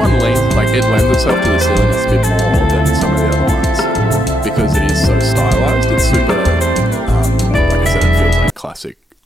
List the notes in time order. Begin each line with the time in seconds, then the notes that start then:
0.00 A1 A3 C4 E4, kick
0.04 G4 C5, shaker
0.20 closed hi-hat, shaker
0.35 low conga, shaker
0.50 A1, kick, closed hi-hat, high conga, shaker
0.67 shaker
0.82 closed hi-hat, shaker
0.93 C4 E4, kick
0.98 A1 G4 C5, shaker
1.13 kick, closed hi-hat, shaker
1.29 D5, cross-stick, high conga, shaker
1.44 E2, closed hi-hat, shaker
1.61 C5, shaker
1.75 A1, closed hi-hat, high conga, shaker
1.92 shaker
2.07 A1, shaker
2.23 A4, shaker
2.38 closed hi-hat, high conga, shaker
2.51 D2 D3 F3 C4 E4 E5, kick, shaker
2.56 F4 A4
2.70 closed hi-hat, shaker
2.85 low conga, shaker
3.00 D2 C5, closed hi-hat, high conga, shaker
3.17 shaker
3.32 closed hi-hat, shaker
3.44 D2 C4 E4, kick
3.48 F4 A4, shaker
3.63 kick, closed hi-hat, shaker
3.79 cross-stick, shaker
3.95 A1, closed hi-hat, high conga, shaker
4.10 low conga, shaker
4.27 C2, closed hi-hat, shaker
4.43 shaker
4.57 D2, high conga, low conga, shaker
4.72 A4, kick, shaker
4.89 closed hi-hat, high conga, shaker
5.00 A1 A3 C4 E4 G4, kick
5.05 G4 C5, shaker
5.21 closed hi-hat, shaker
5.35 low conga, shaker
5.51 A1, kick, closed hi-hat, high conga, shaker
5.68 shaker
5.83 closed hi-hat, shaker
5.94 A1 C4 E4, kick
5.98 G4 C5, shaker
6.13 kick, closed hi-hat, shaker
6.29 D5, cross-stick, high conga, shaker
6.45 E2, closed hi-hat, shaker
6.61 C5, shaker
6.76 A1, closed hi-hat, high conga, shaker
6.92 shaker
7.07 A1, shaker
7.24 shaker
7.39 closed hi-hat, high conga, shaker
7.51 E1 E3 D4 E4 D5, kick
7.55 B2 G#4 B4, shaker
7.70 closed hi-hat, shaker
7.84 E5, low conga, shaker
8.01 E1, closed hi-hat, high conga, shaker
8.17 shaker
8.33 closed hi-hat, shaker
8.44 D4 E4